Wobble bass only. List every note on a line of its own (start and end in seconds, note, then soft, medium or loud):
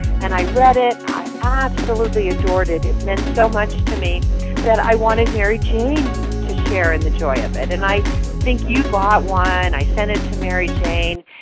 0.04 0.55 A1 loud
0.56 0.73 F#1 loud
1.43 2.43 F#1 loud
2.43 2.65 E1 loud
2.65 2.81 D1 loud
2.83 3.34 A1 medium
3.35 3.86 F#1 loud
3.87 4.21 C#2 loud
4.22 5.22 F#1 loud
5.22 5.44 E1 loud
5.44 5.60 D1 loud
5.62 6.13 A1 loud
6.14 6.65 A1 loud
6.67 7.00 F#2 loud
7.01 7.98 F#1 loud
7.98 8.26 F1 loud
8.26 8.40 E1 loud
8.41 8.92 A1 loud
8.93 9.44 F#1 medium
9.46 9.79 C#2 loud
9.80 11.15 F#1 loud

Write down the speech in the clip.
and I read it. I absolutely adored it. It meant so much to me that I wanted Mary Jane to share in the joy of it, and I think you bought one. I sent it to Mary Jane,